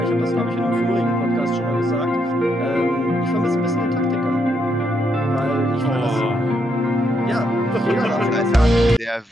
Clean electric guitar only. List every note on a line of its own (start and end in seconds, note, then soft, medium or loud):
0.00 0.36 A#3 medium
0.00 1.05 C4 medium
0.00 0.71 F4 medium
0.00 2.40 A#4 medium
0.37 3.09 A#3 medium
0.72 1.39 F4 medium
1.06 1.73 C4 medium
1.39 2.07 F4 medium
1.74 3.46 C4 soft
2.07 2.75 F4 medium
2.41 3.16 A#4 medium
2.75 3.43 F4 medium
3.10 6.60 F3 medium
3.43 4.11 D4 medium
3.78 4.46 C4 medium
4.12 4.79 D4 medium
4.46 6.50 C4 medium
4.80 5.47 D4 medium
5.14 5.89 A4 medium
5.48 5.89 D4 medium
5.82 8.55 C3 medium
6.16 6.84 F4 medium
6.50 7.18 A#3 medium
6.84 7.52 F4 soft
7.18 8.55 A#3 soft
7.52 8.20 F4 soft
7.86 8.61 G4 medium
8.20 8.88 F4 medium
8.55 8.97 A#3 medium
8.89 8.97 F4 medium